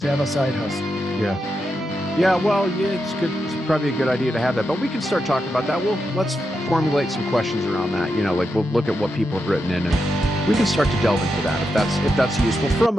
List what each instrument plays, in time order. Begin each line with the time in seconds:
0.02 distorted electric guitar G2 D3 G3 B3 D4, french horn section G3 D4 B4, lead electric guitar D4 D5
0.33 distorted electric guitar D3 G3 B3 D4
0.65 distorted electric guitar G2 D3 G3 B3 D4, lead electric guitar F4 F5
0.97 distorted electric guitar D3 G3 B3 D4
1.13 muted distorted electric guitar stroke
1.29 lead electric guitar G4 G5
1.43 distorted electric guitar G3 B3 D4
1.59 distorted electric guitar D3 G3 B3 D4, lead electric guitar E4 E5
1.76 muted distorted electric guitar stroke
1.89 distorted electric guitar G2 D3 G3 B3 D4
2.22 distorted electric guitar D3 G3 B3 D4, lead electric guitar F4 F5
2.36 distorted electric guitar G3 B3 D4
2.52 distorted electric guitar D#3 G3 A#3 D#4, french horn section D#3 A#3 G4, lead electric guitar D#4 D#5
2.83 distorted electric guitar D#3 G3 A#3 D#4, lead electric guitar D#4 D#5
3.13 distorted electric guitar D#3 G3 A#3 D#4
3.45 distorted electric guitar D#3 G3 A#3 D#4
3.61 muted distorted electric guitar stroke
3.92 distorted electric guitar G3 A#3 D#4
4.07 distorted electric guitar D#3 G3 A#3 D#4
4.22 muted distorted electric guitar stroke
4.37 distorted electric guitar D#3 G3 A#3 D#4
4.69 distorted electric guitar D#3 G3 A#3 D#4
4.84 distorted electric guitar G3 A#3 D#4
4.99 distorted electric guitar C3 G3 C4 D#4, french horn section C3 D#3 G3
5.04 lead electric guitar G4 G5
5.30 distorted electric guitar C3 G3 C4 D#4
5.61 distorted electric guitar C3 G3 C4 D#4, lead electric guitar D4
5.66 lead electric guitar D5
5.92 distorted electric guitar C3 G3 C4 D#4
6.09 muted distorted electric guitar stroke
6.23 lead electric guitar D#4 D#5
6.38 distorted electric guitar G3 C4 D#4
6.53 distorted electric guitar C3 G3 C4 D#4, lead electric guitar F4 F5
6.68 muted distorted electric guitar stroke
6.82 distorted electric guitar C3 G3 C4, lead electric guitar G4 G5
6.87 distorted electric guitar D#4
7.14 distorted electric guitar C3 G3 C4 D#4, lead electric guitar F4 F5
7.30 distorted electric guitar G3 C4 D#4
7.45 distorted electric guitar D3 F3 A3 D4, french horn section D3 F4
7.49 french horn section A3
7.76 distorted electric guitar D3 F3 A3 D4
8.06 distorted electric guitar D3 F3 A3 D4
8.38 distorted electric guitar D3 F3 A3 D4
8.54 muted distorted electric guitar stroke
8.84 distorted electric guitar F3 A3 D4
9.00 distorted electric guitar D3 F3 A3 D4
9.16 muted distorted electric guitar stroke
9.32 distorted electric guitar D3 F3 A3 D4
9.61 distorted electric guitar D3 F3 A3 D4
9.77 distorted electric guitar F3 A3 D4
9.90 picked electric bass G1, distorted electric guitar G2 D3 G3 B3 D4, french horn section G3 D4 B4, lead electric guitar D4 D5, kick, crash
10.08 overdriven electric guitar G3 B3 D4
10.22 picked electric bass G1, distorted electric guitar D3 G3 B3 D4, kick, crash
10.53 picked electric bass G1, distorted electric guitar G2 D3 G3 B3 D4, lead electric guitar F4 F5, snare, crash
10.71 muted overdriven electric guitar stroke
10.84 picked electric bass G1, distorted electric guitar G2 D3 G3 B3 D4, kick, crash
11.00 muted distorted electric guitar stroke
11.15 picked electric bass G1, lead electric guitar G4 G5, crash
11.31 distorted electric guitar G3 B3 D4
11.45 picked electric bass G1, distorted electric guitar D3 G3 B3, lead electric guitar E4 E5, crash
11.49 distorted electric guitar D4
11.61 lead electric guitar F4 F5, muted overdriven electric guitar stroke, muted distorted electric guitar stroke
11.76 picked electric bass G1, distorted electric guitar G2 D3 G3 B3 D4, snare, crash
12.07 distorted electric guitar D3 G3 B3 D4, lead electric guitar G4 G5, kick, crash
12.23 distorted electric guitar G3 B3 D4
12.38 picked electric bass D#2, distorted electric guitar D#3 G3 A#3 D#4, french horn section D#3 A#3, lead electric guitar G4 G5, kick, crash
12.43 french horn section G4
12.53 overdriven electric guitar G3 A#3 D#4
12.69 picked electric bass D#2, distorted electric guitar D#3 G3 A#3 D#4, kick, crash